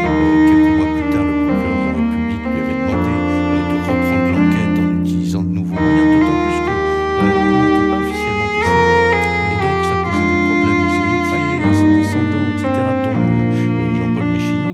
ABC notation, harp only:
X:1
M:6/8
L:1/8
Q:3/8=41
K:Eb
V:1 name="Harp" clef=bass
E,,3 [G,B,]3 | F,,3 [F,A,D]3 | E,,3 [G,B,E]3 | F,,3 [A,D]3 |
[G,,G,B,E]3 [B,,F,B,D]3 |]